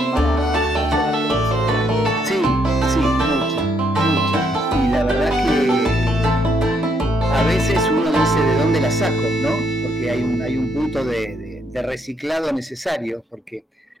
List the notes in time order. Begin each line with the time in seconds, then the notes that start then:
Already playing: C3 A3 A4
0.00 E4 C5
0.16 D2 D3 A3 D5
0.37 D4 F#5
0.53 D3 A3 D4 F#4 D5 A5
0.75 A3 D4 F#4 G5
0.91 D3 A3 D4 F#4 D5 F#5 A5
1.13 A4 E5
1.30 A1 A2 A3 D5
1.51 F#4 C5
1.67 D3 A3 D4 F#4 A4 B4 D5 A5
1.89 A3 A#4
2.05 D3 A3 D4 F#4 A4 D5 A5
2.27 F#4
2.44 C2 C3 C4
2.64 E4 C5
2.81 E3 G3 C4 E4 A4 C5 G5
3.03 C4 E4 D5
3.19 E3 G3 C4 E4 A4 C5 E5 G5
3.41 E4
3.58 G2 E4
3.79 C4
3.95 E3 G3 C4 E4 A4 C5 E5 G5
4.17 C4 E4
4.33 E3 G3 C4 E4 C5 F#5 G5
4.54 C4 E4 A4 G5
4.71 G1 G2 B3
4.93 D4
5.09 D3 G3 B3 G4 D5 G5
5.31 B3 F#5
5.47 D3 G3 B3 G4 D5 G5
5.69 A4 G5
5.85 A1 A2 E4 A5
6.07 A3
6.23 E3 A3 C4 E4 A4 C5 A5
6.45 C4 E4
6.61 E3 A3 C4 E4 C5 A5
6.83 C4 E4
7.00 A1 A2 A3
7.21 A4 C5
7.37 E3 A3 C4 E4 A4 C5 A5
7.59 C4 E4
7.75 E3 A3 C4 E4 A4 C5 A5
7.97 A3 C4 E4
8.12 A1 A2 E3 A3 C4 E4 A4 C5 A5
8.18 E4 A4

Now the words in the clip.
Para, para llevar todo eso adelante. Sí, sí, mucha mucha. Y la verdad que eh, a veces uno dice de dónde la saco, ¿no? Porque hay un, hay un punto de, reciclado necesario, porque